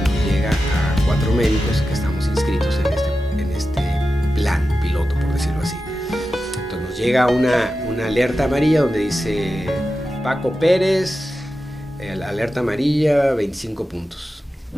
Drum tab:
SD |--o---o-|--------|--------|--------|
FT |oo-ooo-o|--------|--------|--------|
BD |o-o-o-o-|--------|--------|--------|

SD |--------|--------|--------|
FT |--------|--------|--------|
BD |--------|--------|--------|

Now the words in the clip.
nos llega a cuatro médicos que estamos inscritos en este, en este plan piloto, por decirlo así. Entonces nos llega una, una alerta amarilla donde dice Paco Pérez, alerta amarilla, 25 puntos.